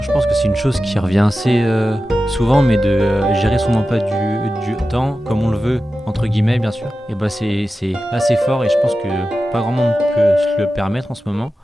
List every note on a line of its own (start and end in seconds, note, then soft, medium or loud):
0.00 0.58 C2 medium
0.08 0.71 C3 medium
0.08 0.74 D5 loud
0.52 2.08 D#4 soft
0.74 1.13 G2 medium
0.74 1.37 C3 medium
0.74 0.90 D#5 medium
1.20 1.43 C5 soft
1.36 1.42 F#4 medium
1.44 1.87 A#2 medium
1.44 2.10 G4 medium
1.87 2.11 A2 medium
2.10 3.28 G1 medium
2.10 2.73 G2 medium
2.10 2.53 A#4 loud
2.54 2.99 C5 loud
2.79 3.41 G2 medium
3.00 3.21 A#4 medium
3.21 3.47 D4 soft
3.21 4.10 G4 medium
3.45 3.83 D2 medium
3.45 4.09 G2 medium
3.45 3.91 D4 soft
3.65 3.87 F4 medium
3.88 5.25 D4 soft
3.88 4.02 F4 medium
4.11 4.76 G2 medium
4.11 4.79 G4 medium
4.55 7.26 F#4 medium
4.79 5.97 D2 medium
4.79 5.43 D3 medium
5.26 5.91 C4 soft
5.48 6.10 D3 medium
5.92 6.16 C4 soft
6.14 6.53 A1 medium
6.14 6.78 D3 medium
6.14 6.58 C4 soft
6.59 7.47 C4 soft
6.82 7.45 D3 medium
6.82 7.47 C5 soft
7.27 7.47 F#4 soft
7.49 8.12 G2 medium
7.94 8.60 F4 soft
7.94 8.17 F5 loud
8.16 8.80 G2 medium
8.16 8.41 D5 medium
8.41 8.63 C5 medium
8.60 9.30 F4 soft
8.65 8.86 D5 medium
8.86 9.48 G2 medium
8.86 9.08 A#4 medium
9.09 9.31 G4 medium
9.31 9.77 D4 soft
9.31 9.53 F4 medium
9.53 10.15 G2 medium
9.53 9.76 G4 medium
9.77 9.98 D4 medium
10.00 10.66 D4 loud
10.21 10.83 G2 medium
10.91 11.48 G2 medium
11.33 11.48 A#4 soft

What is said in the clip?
Je pense que c'est une chose qui revient assez euh, souvent, mais de gérer son emploi du, du, temps comme on le veut, entre guillemets, bien sûr. Et bah, c'est assez fort et je pense que pas grand monde peut se le permettre en ce moment.